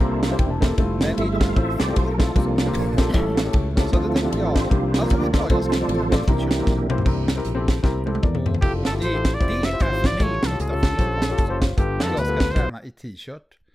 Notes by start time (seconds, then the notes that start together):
Already playing: F4 A4 C5
0.00 C2 C3 A#3 C4 D4 E4 G4 A#4, kick, ride
0.22 F5, snare, ride
0.30 A#3 C4 E4 G4 C5
0.39 E1 G5, kick, ride
0.50 A5
0.61 A#3 C4 E4 G4 A4, kick, snare, ride
0.77 F1 G3 A3 C4 E4 F4 A4, kick, ride
1.01 snare, ride
1.08 A3 C4 E4 F4 A4
1.17 G1 E5, ride
1.40 G3 A3 C4 E4 F4 A4 F5, kick, snare, ride
1.56 A1 A3 C4 E4 F4 A4 C5 E5, kick, ride
1.80 C2 D5, snare, ride
1.87 A3 C4 E4 F4 G4
1.95 B1 C5, kick, ride
2.11 A#4
2.18 A3 C4 E4 F4 A4, kick, snare, ride
2.34 C2 C3 F3 A#3 C4 D4 F4 G4 A#4, kick, ride
2.58 snare, ride
2.66 A#3 C4 F4 G4 A#4
2.75 A#1, ride
2.97 A#3 C4 F4 G4 A4, kick, snare, ride
3.12 A1 A2 G3 A3 C#4 E4 G4 A4, kick, ride
3.37 snare, ride
3.44 A3 C#4 E4 G4 A4
3.53 C#2 G4, kick, ride
3.75 A3 C4 C#4 E4 F4 G4 A4, kick, snare, ride
3.91 D2 D3 F3 A3 C4 D4 F4 A4, kick, ride
3.95 E4
4.16 C4 F4 A4, snare, ride
4.23 A3 C4 D4 F4 G4
4.32 A1, ride
4.54 A3 C4 D4 F4 G4 A4 C5, kick, snare, ride
4.69 C2 C3 F3 A#3 C4 D4 F4 G4, kick, ride
4.74 D4
4.94 snare, ride
5.01 A#3 C4 D4 F4 A#4
5.10 D2 F4 A#4 D5, kick, ride
5.32 A#3 C4 D4 F4 A4, kick, snare, ride
5.49 C2 C3 F3 A3 C4 F4 A4 C5, kick, ride
5.72 snare, ride
5.80 A3 C4 F4 A4 D5
5.89 A1, ride
6.11 A3 C4 F4 A4 D5, kick, snare, ride
6.27 C2 C3 E3 A#3 C4 D4 E4 G4 A#4, kick, ride
6.51 snare, ride
6.58 A#3 C4 E4 G4 A#4
6.67 B1, kick, snare
6.89 A#3 C4 E4 G4 C5, mid tom
6.98 floor tom
7.05 C2 C3 E3 A#3 C4 D4 E4 G4 A#4, kick, crash
7.28 snare, closed hi-hat
7.36 C4 E4 G4 A#4
7.45 A#1, closed hi-hat
7.55 C4 E4 G4 A4
7.68 kick, snare, closed hi-hat
7.83 C2 C4 E4 G4 A#4, kick, snare
8.06 C4 E4 G4 A4, high tom
8.15 high tom
8.23 E2 A#4 D5, kick, mid tom
8.35 mid tom
8.46 A4 C5, floor tom
8.54 floor tom
8.61 F1 E4 F4 G4 A4, kick, crash
8.85 G1 A4, snare, closed hi-hat
8.92 E4 F4 G4 A4
9.02 A1 C5, closed hi-hat
9.13 E4 F4 G4 A4
9.25 kick, snare, closed hi-hat
9.34 D5
9.40 F1 E4 F4 G4 C5, kick, closed hi-hat
9.63 E5, snare, closed hi-hat
9.71 E4 F4 G4 C5
9.80 G#1 C5, kick, closed hi-hat
9.91 E4 F4 G4 C5
10.04 D5, kick, snare, closed hi-hat
10.19 A1 A2 C#4 F4 G4 A4, kick, closed hi-hat
10.23 C#5
10.43 C2 A4, snare, closed hi-hat
10.51 C#4 F4 G4 A4
10.60 C#2 A4, closed hi-hat
10.70 C#4 F4 G4 A4
10.83 kick, snare, closed hi-hat
10.97 A#1 C#4 F4 G4 C5, kick, closed hi-hat
11.22 snare, closed hi-hat
11.29 C#4 F4 G4 A4
11.38 F#1 A5, kick, closed hi-hat
11.48 C#4 F4 G4 C5
11.60 F5, kick, snare, closed hi-hat
11.77 G1 G2 B3 F4 G4 A4, kick, closed hi-hat
12.00 F2 A4, snare, closed hi-hat
12.07 B3 F4 G4 A4
12.17 D2 B4, closed hi-hat
12.27 B3 F4 G4 A4
12.40 kick, snare, closed hi-hat
12.51 B3 C5
12.55 B1 F4 G4 B4, kick, closed hi-hat